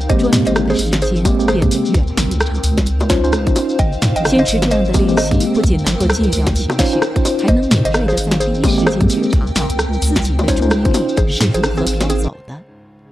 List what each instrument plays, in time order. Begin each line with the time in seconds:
Already playing: ambient pad D#4 C5 F5
0.01 maracas
0.09 wobble bass G#1, tine electric piano G#3 A#3 C4 G4, ambient pad C4, synth pluck C5 D#5, kick, closed hi-hat, maracas
0.23 ambient pad A#4, maracas
0.33 wobble bass G#2, snare, open hi-hat, maracas
0.47 wobble bass G#1, synth pluck C5 D#5, closed hi-hat, maracas
0.55 ambient pad G5, cross-stick, maracas
0.70 synth pluck G#4 C5, maracas
0.79 wobble bass G#1, open hi-hat, maracas
0.92 snare, closed hi-hat, high bongo, maracas
1.02 synth pluck G#4 C5, closed hi-hat, maracas
1.16 maracas
1.25 tine electric piano G#3 A#3 C4 G4, kick, open hi-hat, high bongo, maracas
1.39 tine electric piano G#3 A#3 C4 G4, maracas
1.48 synth pluck G#4 C5, cross-stick, maracas
1.62 wobble bass G#2, tine electric piano G#3 A#3 C4 G4, kick, closed hi-hat, maracas
1.71 open hi-hat, maracas
1.85 maracas
1.94 wobble bass C#2, ambient pad D#4, kick, closed hi-hat, maracas
2.08 maracas
2.17 wobble bass G#1, snare, open hi-hat, maracas
2.30 wobble bass C#2, ambient pad C5, closed hi-hat, maracas
2.40 cross-stick, maracas
2.54 ambient pad F5, maracas
2.64 wobble bass C#2, open hi-hat, maracas
2.78 kick, snare, closed hi-hat, high bongo, maracas
2.86 closed hi-hat, maracas
3.00 high bongo, maracas
3.10 tine electric piano C#4 D#4 F4 C5, synth pluck F4 C#5, kick, snare, open hi-hat, maracas
3.24 tine electric piano C#4 D#4 F4 C5, maracas
3.33 cross-stick, maracas
3.47 wobble bass G#1, tine electric piano C#4 D#4 F4 C5, kick, closed hi-hat, maracas
3.56 open hi-hat, high bongo, maracas
3.69 maracas
3.79 wobble bass G#1, ambient pad C4, synth pluck D#5 G5, kick, closed hi-hat, maracas
3.92 maracas
3.99 wobble bass G#2, ambient pad A#4, snare, open hi-hat, maracas
4.16 wobble bass G#1, synth pluck D#5 G5, closed hi-hat, maracas
4.25 cross-stick, maracas
4.38 synth pluck C5 D#5, maracas
4.48 wobble bass G#1, open hi-hat, maracas
4.62 ambient pad G5, snare, closed hi-hat, high bongo, maracas
4.71 synth pluck C5 D#5, closed hi-hat, maracas
4.85 maracas
4.94 tine electric piano G#3 A#3 C4 G4, kick, open hi-hat, high bongo, maracas
5.08 tine electric piano G#3 A#3 C4 G4, maracas
5.17 synth pluck C5 D#5, cross-stick, maracas
5.31 wobble bass G#2, tine electric piano G#3 A#3 C4 G4, kick, closed hi-hat, maracas
5.40 open hi-hat, maracas
5.55 maracas
5.63 wobble bass C#2, ambient pad D#4, kick, closed hi-hat, maracas
5.77 ambient pad C5, maracas
5.87 wobble bass G#1, snare, open hi-hat, maracas
6.01 wobble bass C#2, closed hi-hat, maracas
6.09 cross-stick, maracas
6.23 closed hi-hat, maracas
6.32 wobble bass C#2, open hi-hat, maracas
6.47 ambient pad F5, kick, snare, closed hi-hat, high bongo, maracas
6.56 wobble bass C#2, closed hi-hat, maracas
6.70 cross-stick, high bongo, maracas
6.79 tine electric piano C#4 D#4 F4 C5, synth pluck C#5 F5, kick, snare, open hi-hat, maracas
6.93 tine electric piano C#4 D#4 F4 C5, maracas
7.02 cross-stick, maracas
7.16 tine electric piano C#4 D#4 F4 C5, kick, closed hi-hat, maracas
7.25 open hi-hat, high bongo, maracas
7.39 closed hi-hat, maracas
7.48 wobble bass G#1, ambient pad C4, synth pluck C5 D#5, kick, closed hi-hat, maracas
7.63 ambient pad G5, maracas
7.71 wobble bass G#2, snare, open hi-hat, maracas
7.85 wobble bass G#1, synth pluck C5 D#5, closed hi-hat, maracas
7.94 ambient pad A#4, cross-stick, maracas
8.08 synth pluck G#4 C5, maracas
8.17 wobble bass G#1, open hi-hat, maracas
8.31 snare, closed hi-hat, high bongo, maracas
8.40 synth pluck G#4 C5, closed hi-hat, maracas
8.54 maracas
8.64 tine electric piano G#3 A#3 C4 G4, kick, open hi-hat, high bongo, maracas
8.78 tine electric piano G#3 A#3 C4 G4, maracas
8.86 synth pluck G#4 C5, cross-stick, maracas
9.01 wobble bass G#2, tine electric piano G#3 A#3 C4 G4, kick, closed hi-hat, maracas
9.10 open hi-hat, maracas
9.23 maracas
9.33 wobble bass C#2, ambient pad D#4, kick, closed hi-hat, maracas
9.47 maracas
9.56 wobble bass G#1, snare, open hi-hat, maracas
9.70 wobble bass C#2, closed hi-hat, maracas
9.79 ambient pad C5, cross-stick, maracas
9.93 maracas
10.02 wobble bass C#2, open hi-hat, maracas
10.15 ambient pad F5, kick, snare, closed hi-hat, high bongo, maracas
10.25 closed hi-hat, maracas
10.39 high bongo, maracas
10.48 tine electric piano C#4 D#4 F4 C5, synth pluck F4 C#5, kick, snare, open hi-hat, maracas
10.62 tine electric piano C#4 D#4 F4 C5, maracas
10.71 cross-stick, maracas
10.85 wobble bass G#1, tine electric piano C#4 D#4 F4 C5, kick, closed hi-hat, maracas
10.94 open hi-hat, high bongo, maracas
11.09 maracas
11.17 wobble bass G#1, ambient pad C4, synth pluck G#4 C5, kick, closed hi-hat, maracas
11.31 maracas
11.37 wobble bass G#2, ambient pad A#4, snare, open hi-hat
11.41 maracas
11.54 wobble bass G#1, synth pluck G#4 C5, closed hi-hat, maracas
11.63 cross-stick, maracas
11.77 synth pluck C4 G#4, maracas
11.87 wobble bass G#1, open hi-hat, maracas
12.01 ambient pad G5, snare, closed hi-hat, high bongo, maracas
12.10 synth pluck C4 G#4, closed hi-hat, maracas
12.23 maracas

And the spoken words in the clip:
专注的时间变得越来越长。坚持这样的练习，不仅能够戒掉情绪，还能敏锐地在第一时间觉察到自己的注意力是如何飘走的。